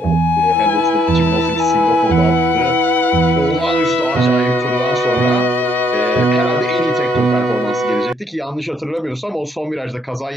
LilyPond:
<<
  \new Staff \with { instrumentName = "Violin" } { \time 4/4 \key e \major \tempo 4 = 59 gis''4 a''8 gis''8 fis''4. e''8 | dis''2.~ dis''8 r8 | }
  \new Staff \with { instrumentName = "Violin" } { \time 4/4 \key e \major r8 b'4 b'4 b'4 b'8 | b'8 b'4 b'4 b'4 b'8 | }
  \new Staff \with { instrumentName = "Viola" } { \time 4/4 \key e \major r8 e'4 e'4 e'4 e'8 | fis'8 fis'4 fis'4 fis'4 fis'8 | }
  \new Staff \with { instrumentName = "Cello" } { \clef bass \time 4/4 \key e \major e,4 e,4 e,4 e,4 | b,4 b,4 b,4 b,4 | }
>>